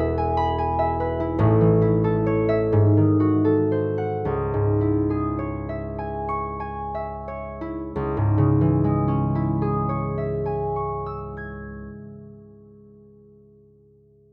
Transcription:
0, 0, Header, 1, 2, 480
1, 0, Start_track
1, 0, Key_signature, 4, "minor"
1, 0, Tempo, 821918
1, 817, Time_signature, 6, 3, 24, 8
1, 817, Tempo, 865801
1, 1297, Tempo, 941915
1, 1777, Tempo, 1052632
1, 2257, Tempo, 1145038
1, 2737, Tempo, 1219512
1, 3217, Tempo, 1345291
1, 3697, Tempo, 1376147
1, 5913, End_track
2, 0, Start_track
2, 0, Title_t, "Harp"
2, 0, Program_c, 0, 46
2, 0, Note_on_c, 0, 28, 89
2, 0, Note_on_c, 0, 40, 97
2, 0, Note_on_c, 0, 47, 81
2, 0, Note_on_c, 0, 64, 76
2, 0, Note_on_c, 0, 68, 79
2, 0, Note_on_c, 0, 71, 86
2, 0, Note_on_c, 0, 76, 84
2, 0, Note_on_c, 0, 80, 81
2, 96, Note_off_c, 0, 80, 0
2, 103, Note_on_c, 0, 80, 87
2, 217, Note_on_c, 0, 83, 108
2, 334, Note_off_c, 0, 80, 0
2, 341, Note_on_c, 0, 80, 88
2, 453, Note_off_c, 0, 76, 0
2, 460, Note_on_c, 0, 76, 79
2, 577, Note_off_c, 0, 71, 0
2, 584, Note_on_c, 0, 71, 75
2, 693, Note_off_c, 0, 64, 0
2, 700, Note_on_c, 0, 64, 78
2, 809, Note_on_c, 0, 33, 89
2, 812, Note_on_c, 0, 45, 101
2, 835, Note_off_c, 0, 28, 0
2, 835, Note_off_c, 0, 83, 0
2, 838, Note_off_c, 0, 40, 0
2, 838, Note_off_c, 0, 80, 0
2, 839, Note_off_c, 0, 47, 0
2, 839, Note_off_c, 0, 68, 0
2, 840, Note_off_c, 0, 71, 0
2, 933, Note_on_c, 0, 52, 70
2, 1041, Note_off_c, 0, 64, 0
2, 1048, Note_on_c, 0, 64, 78
2, 1173, Note_on_c, 0, 69, 81
2, 1297, Note_on_c, 0, 73, 81
2, 1404, Note_off_c, 0, 76, 0
2, 1410, Note_on_c, 0, 76, 102
2, 1531, Note_on_c, 0, 44, 81
2, 1548, Note_off_c, 0, 33, 0
2, 1549, Note_off_c, 0, 45, 0
2, 1549, Note_off_c, 0, 64, 0
2, 1549, Note_off_c, 0, 76, 0
2, 1551, Note_off_c, 0, 52, 0
2, 1551, Note_off_c, 0, 73, 0
2, 1656, Note_on_c, 0, 51, 62
2, 1773, Note_on_c, 0, 66, 71
2, 1880, Note_off_c, 0, 69, 0
2, 1886, Note_on_c, 0, 69, 66
2, 2009, Note_on_c, 0, 72, 63
2, 2129, Note_on_c, 0, 78, 80
2, 2253, Note_on_c, 0, 37, 76
2, 2273, Note_off_c, 0, 69, 0
2, 2274, Note_off_c, 0, 66, 0
2, 2275, Note_off_c, 0, 44, 0
2, 2275, Note_off_c, 0, 78, 0
2, 2276, Note_off_c, 0, 72, 0
2, 2277, Note_off_c, 0, 51, 0
2, 2373, Note_on_c, 0, 44, 58
2, 2487, Note_on_c, 0, 64, 57
2, 2610, Note_on_c, 0, 68, 56
2, 2729, Note_on_c, 0, 73, 63
2, 2849, Note_on_c, 0, 76, 62
2, 2966, Note_on_c, 0, 80, 62
2, 3084, Note_on_c, 0, 85, 80
2, 3203, Note_off_c, 0, 80, 0
2, 3207, Note_on_c, 0, 80, 62
2, 3328, Note_off_c, 0, 76, 0
2, 3332, Note_on_c, 0, 76, 64
2, 3446, Note_off_c, 0, 73, 0
2, 3450, Note_on_c, 0, 73, 56
2, 3565, Note_off_c, 0, 64, 0
2, 3569, Note_on_c, 0, 64, 63
2, 3688, Note_off_c, 0, 37, 0
2, 3692, Note_on_c, 0, 37, 72
2, 3715, Note_off_c, 0, 44, 0
2, 3767, Note_on_c, 0, 44, 73
2, 3840, Note_on_c, 0, 49, 75
2, 3921, Note_on_c, 0, 52, 71
2, 4002, Note_on_c, 0, 56, 72
2, 4057, Note_off_c, 0, 68, 0
2, 4084, Note_on_c, 0, 61, 69
2, 4175, Note_off_c, 0, 64, 0
2, 4179, Note_on_c, 0, 64, 68
2, 4271, Note_on_c, 0, 68, 69
2, 4363, Note_off_c, 0, 73, 0
2, 4367, Note_on_c, 0, 73, 65
2, 4463, Note_off_c, 0, 76, 0
2, 4467, Note_on_c, 0, 76, 56
2, 4470, Note_off_c, 0, 85, 0
2, 4560, Note_off_c, 0, 80, 0
2, 4565, Note_on_c, 0, 80, 55
2, 4670, Note_on_c, 0, 85, 66
2, 4776, Note_on_c, 0, 88, 62
2, 4883, Note_on_c, 0, 92, 51
2, 5053, Note_off_c, 0, 37, 0
2, 5127, Note_off_c, 0, 44, 0
2, 5200, Note_off_c, 0, 49, 0
2, 5204, Note_off_c, 0, 56, 0
2, 5250, Note_off_c, 0, 61, 0
2, 5281, Note_off_c, 0, 52, 0
2, 5346, Note_off_c, 0, 64, 0
2, 5438, Note_off_c, 0, 68, 0
2, 5534, Note_off_c, 0, 73, 0
2, 5634, Note_off_c, 0, 76, 0
2, 5654, Note_off_c, 0, 80, 0
2, 5654, Note_off_c, 0, 92, 0
2, 5655, Note_off_c, 0, 85, 0
2, 5655, Note_off_c, 0, 88, 0
2, 5913, End_track
0, 0, End_of_file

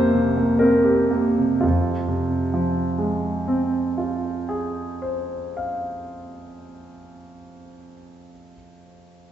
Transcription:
0, 0, Header, 1, 2, 480
1, 0, Start_track
1, 0, Key_signature, -4, "minor"
1, 0, Tempo, 925926
1, 316, Tempo, 1010101
1, 796, Time_signature, 3, 2, 24, 8
1, 796, Tempo, 930233
1, 1276, Tempo, 909091
1, 2716, Tempo, 892857
1, 4885, End_track
2, 0, Start_track
2, 0, Title_t, "Grand piano"
2, 0, Program_c, 0, 0
2, 0, Control_c, 0, 64, 127
2, 0, Note_on_c, 0, 41, 41
2, 0, Note_on_c, 0, 48, 29
2, 0, Note_on_c, 0, 58, 34
2, 0, Note_on_c, 0, 60, 31
2, 0, Note_on_c, 0, 67, 32
2, 0, Note_on_c, 0, 72, 58
2, 0, Note_on_c, 0, 76, 60
2, 69, Note_off_c, 0, 48, 0
2, 69, Note_on_c, 0, 48, 33
2, 144, Note_off_c, 0, 58, 0
2, 194, Note_on_c, 0, 58, 29
2, 264, Note_off_c, 0, 48, 0
2, 306, Note_on_c, 0, 70, 44
2, 311, Note_off_c, 0, 72, 0
2, 314, Note_off_c, 0, 60, 0
2, 314, Note_on_c, 0, 60, 31
2, 386, Note_off_c, 0, 58, 0
2, 426, Note_off_c, 0, 67, 0
2, 426, Note_on_c, 0, 67, 29
2, 506, Note_off_c, 0, 60, 0
2, 553, Note_off_c, 0, 70, 0
2, 553, Note_on_c, 0, 58, 26
2, 630, Note_off_c, 0, 67, 0
2, 683, Note_on_c, 0, 48, 26
2, 748, Note_off_c, 0, 58, 0
2, 759, Note_off_c, 0, 41, 0
2, 790, Note_on_c, 0, 65, 34
2, 797, Note_off_c, 0, 48, 0
2, 804, Note_on_c, 0, 41, 31
2, 808, Control_c, 0, 64, 0
2, 811, Note_off_c, 0, 76, 0
2, 952, Control_c, 0, 64, 127
2, 1033, Note_on_c, 0, 48, 32
2, 1269, Note_on_c, 0, 53, 31
2, 1505, Note_on_c, 0, 56, 30
2, 1765, Note_on_c, 0, 60, 27
2, 2021, Note_off_c, 0, 65, 0
2, 2029, Note_on_c, 0, 65, 25
2, 2299, Note_on_c, 0, 68, 26
2, 2580, Note_on_c, 0, 72, 25
2, 2872, Note_on_c, 0, 77, 24
2, 3349, Note_off_c, 0, 41, 0
2, 3588, Note_off_c, 0, 48, 0
2, 3833, Note_off_c, 0, 53, 0
2, 4074, Note_off_c, 0, 56, 0
2, 4339, Note_off_c, 0, 60, 0
2, 4459, Note_off_c, 0, 72, 0
2, 4460, Note_off_c, 0, 68, 0
2, 4461, Note_off_c, 0, 77, 0
2, 4464, Note_off_c, 0, 65, 0
2, 4868, Control_c, 0, 64, 0
2, 4885, End_track
0, 0, End_of_file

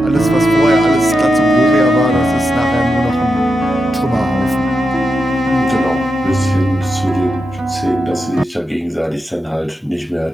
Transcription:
0, 0, Header, 1, 3, 480
1, 0, Start_track
1, 0, Tempo, 978793
1, 76, Time_signature, 4, 2, 24, 8
1, 1517, Tempo, 1054482
1, 3948, End_track
2, 0, Start_track
2, 0, Title_t, "Cello"
2, 0, Program_c, 0, 42
2, 73, Note_on_c, 0, 64, 67
2, 547, Note_on_c, 0, 63, 64
2, 555, Note_off_c, 0, 64, 0
2, 1034, Note_on_c, 0, 61, 59
2, 1041, Note_off_c, 0, 63, 0
2, 1519, Note_on_c, 0, 59, 52
2, 1525, Note_off_c, 0, 61, 0
2, 1985, Note_off_c, 0, 59, 0
2, 1988, Note_on_c, 0, 60, 57
2, 3424, Note_off_c, 0, 60, 0
2, 3919, Note_on_c, 0, 63, 73
2, 3948, Note_off_c, 0, 63, 0
2, 3948, End_track
3, 0, Start_track
3, 0, Title_t, "Harp"
3, 0, Program_c, 1, 46
3, 0, Note_on_c, 1, 30, 47
3, 0, Note_on_c, 1, 37, 36
3, 0, Note_on_c, 1, 58, 38
3, 0, Note_on_c, 1, 61, 37
3, 0, Note_on_c, 1, 63, 38
3, 73, Note_on_c, 1, 33, 42
3, 91, Note_off_c, 1, 30, 0
3, 94, Note_off_c, 1, 63, 0
3, 97, Note_off_c, 1, 37, 0
3, 97, Note_off_c, 1, 58, 0
3, 191, Note_off_c, 1, 61, 0
3, 197, Note_on_c, 1, 61, 35
3, 316, Note_on_c, 1, 59, 34
3, 433, Note_off_c, 1, 61, 0
3, 439, Note_on_c, 1, 61, 34
3, 550, Note_off_c, 1, 59, 0
3, 556, Note_on_c, 1, 59, 38
3, 678, Note_on_c, 1, 57, 36
3, 792, Note_off_c, 1, 61, 0
3, 798, Note_on_c, 1, 61, 36
3, 913, Note_off_c, 1, 59, 0
3, 919, Note_on_c, 1, 59, 32
3, 1042, Note_on_c, 1, 40, 34
3, 1156, Note_off_c, 1, 61, 0
3, 1162, Note_on_c, 1, 61, 34
3, 1276, Note_off_c, 1, 59, 0
3, 1282, Note_on_c, 1, 59, 33
3, 1394, Note_off_c, 1, 61, 0
3, 1400, Note_on_c, 1, 61, 30
3, 1518, Note_off_c, 1, 59, 0
3, 1524, Note_on_c, 1, 59, 35
3, 1634, Note_off_c, 1, 57, 0
3, 1639, Note_on_c, 1, 57, 33
3, 1749, Note_off_c, 1, 61, 0
3, 1755, Note_on_c, 1, 61, 36
3, 1865, Note_off_c, 1, 59, 0
3, 1870, Note_on_c, 1, 59, 33
3, 1952, Note_off_c, 1, 33, 0
3, 1992, Note_on_c, 1, 36, 39
3, 2010, Note_off_c, 1, 61, 0
3, 2011, Note_off_c, 1, 57, 0
3, 2012, Note_off_c, 1, 40, 0
3, 2117, Note_on_c, 1, 60, 33
3, 2226, Note_off_c, 1, 59, 0
3, 2232, Note_on_c, 1, 59, 29
3, 2355, Note_on_c, 1, 64, 32
3, 2471, Note_off_c, 1, 60, 0
3, 2477, Note_on_c, 1, 60, 33
3, 2590, Note_off_c, 1, 59, 0
3, 2596, Note_on_c, 1, 59, 31
3, 2717, Note_off_c, 1, 64, 0
3, 2722, Note_on_c, 1, 64, 34
3, 2840, Note_off_c, 1, 60, 0
3, 2846, Note_on_c, 1, 60, 28
3, 2969, Note_on_c, 1, 43, 34
3, 3085, Note_off_c, 1, 60, 0
3, 3090, Note_on_c, 1, 60, 32
3, 3206, Note_off_c, 1, 59, 0
3, 3212, Note_on_c, 1, 59, 32
3, 3323, Note_off_c, 1, 64, 0
3, 3328, Note_on_c, 1, 64, 32
3, 3441, Note_off_c, 1, 60, 0
3, 3447, Note_on_c, 1, 60, 33
3, 3555, Note_off_c, 1, 59, 0
3, 3560, Note_on_c, 1, 59, 33
3, 3679, Note_off_c, 1, 64, 0
3, 3685, Note_on_c, 1, 64, 33
3, 3767, Note_off_c, 1, 36, 0
3, 3795, Note_off_c, 1, 60, 0
3, 3801, Note_on_c, 1, 60, 30
3, 3919, Note_on_c, 1, 30, 49
3, 3937, Note_off_c, 1, 59, 0
3, 3937, Note_off_c, 1, 60, 0
3, 3939, Note_off_c, 1, 64, 0
3, 3941, Note_off_c, 1, 43, 0
3, 3948, Note_off_c, 1, 30, 0
3, 3948, End_track
0, 0, End_of_file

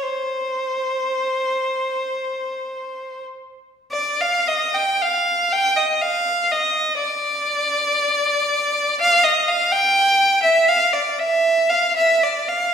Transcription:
0, 0, Header, 1, 2, 480
1, 0, Start_track
1, 0, Tempo, 1207243
1, 15, Time_signature, 6, 3, 24, 8
1, 976, Tempo, 1470588
1, 1456, Tempo, 1069519
1, 1936, Tempo, 974026
1, 2896, Tempo, 917431
1, 3856, Tempo, 953895
1, 4816, Tempo, 1045296
1, 5758, End_track
2, 0, Start_track
2, 0, Title_t, "Violin"
2, 0, Program_c, 0, 40
2, 10, Note_on_c, 0, 72, 66
2, 1229, Note_off_c, 0, 72, 0
2, 1453, Note_on_c, 0, 74, 81
2, 1567, Note_off_c, 0, 74, 0
2, 1583, Note_on_c, 0, 77, 79
2, 1702, Note_off_c, 0, 77, 0
2, 1703, Note_on_c, 0, 75, 74
2, 1821, Note_off_c, 0, 75, 0
2, 1823, Note_on_c, 0, 79, 79
2, 1938, Note_off_c, 0, 79, 0
2, 1948, Note_on_c, 0, 77, 84
2, 2189, Note_off_c, 0, 77, 0
2, 2195, Note_on_c, 0, 79, 97
2, 2310, Note_off_c, 0, 79, 0
2, 2315, Note_on_c, 0, 75, 77
2, 2429, Note_off_c, 0, 75, 0
2, 2436, Note_on_c, 0, 77, 88
2, 2668, Note_off_c, 0, 77, 0
2, 2683, Note_on_c, 0, 75, 84
2, 2908, Note_off_c, 0, 75, 0
2, 2910, Note_on_c, 0, 74, 94
2, 3956, Note_off_c, 0, 74, 0
2, 3975, Note_on_c, 0, 77, 103
2, 4086, Note_on_c, 0, 75, 86
2, 4089, Note_off_c, 0, 77, 0
2, 4206, Note_off_c, 0, 75, 0
2, 4208, Note_on_c, 0, 77, 88
2, 4328, Note_off_c, 0, 77, 0
2, 4328, Note_on_c, 0, 79, 104
2, 4687, Note_on_c, 0, 76, 90
2, 4692, Note_off_c, 0, 79, 0
2, 4811, Note_off_c, 0, 76, 0
2, 4813, Note_on_c, 0, 77, 89
2, 4929, Note_on_c, 0, 74, 75
2, 4930, Note_off_c, 0, 77, 0
2, 5046, Note_on_c, 0, 76, 89
2, 5049, Note_off_c, 0, 74, 0
2, 5280, Note_on_c, 0, 77, 81
2, 5288, Note_off_c, 0, 76, 0
2, 5402, Note_on_c, 0, 76, 88
2, 5404, Note_off_c, 0, 77, 0
2, 5523, Note_off_c, 0, 76, 0
2, 5526, Note_on_c, 0, 74, 75
2, 5642, Note_on_c, 0, 77, 74
2, 5650, Note_off_c, 0, 74, 0
2, 5758, Note_off_c, 0, 77, 0
2, 5758, End_track
0, 0, End_of_file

